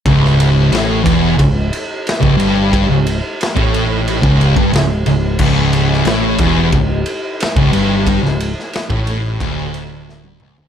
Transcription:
<<
  \new Staff \with { instrumentName = "Distorted electric guitar" } { \clef bass \time 4/4 \key a \lydian \tempo 4 = 90 cis,4 a,8 e,8 cis,8 r8. cis,16 g,8~ | g,16 cis,8 r8 a,4 cis,8 g,16 cis,8 cis,8 | cis,4 a,8 e,8 cis,8 r8. cis,16 g,8~ | g,16 cis,8 r8 a,8. d,4. cis,16 d,16 | }
  \new Staff \with { instrumentName = "Picked electric bass" } { \clef bass \time 4/4 \key a \lydian cis,,4 a,,8 e,,8 cis,,8 r8. cis,,16 g,,8~ | g,,16 cis,,8 r8 a,,4 cis,,8 g,,16 cis,,8 cis,,8 | cis,,4 a,,8 e,,8 cis,,8 r8. cis,,16 g,,8~ | g,,16 cis,,8 r8 a,,8. d,,4. cis,,16 d,,16 | }
  \new DrumStaff \with { instrumentName = "Drums" } \drummode { \time 4/4 <bd cymr>16 sn16 cymr8 <cymr sn>8 <bd cymr>8 <bd cymr>8 cymr8 <cymr sn>16 bd16 cymr8 | <bd cymr>8 cymr8 <cymr sn>16 bd16 cymr8 cymr16 bd16 cymr16 bd16 <cymr sn>8 cymr8 | <cymc bd>8 cymr16 sn16 <cymr sn>8 <bd cymr>8 <bd cymr>8 cymr8 <cymr sn>16 bd16 cymr8 | <bd cymr>16 sn16 cymr16 sn16 <cymr sn>16 bd16 cymr8 <bd cymr>8 cymr8 sn16 tommh16 toml16 tomfh16 | }
>>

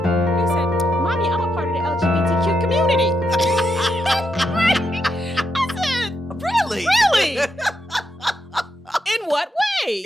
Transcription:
<<
  \new Staff \with { instrumentName = "Harp" } { \time 3/4 \key f \major \tempo 4 = 74 \tuplet 3/2 { r8 bes'8 d''8 bes'8 d''8 bes'8 a'8 bes'8 f''8 } | \tuplet 3/2 { r8 bes'8 c''8 bes'8 c''8 bes'8 a'8 bes'8 e''8 } | r2. | r2. | }
  \new Staff \with { instrumentName = "Harp" } { \time 3/4 \key f \major <f, f''>2. | <f, e''>2. | <f, c a c' f' a'>2.~ | <f, c a c' f' a'>2. | }
>>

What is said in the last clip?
He said, Mommy, I'm a part of the LGBTQ community. I said, Really? Really? In what way?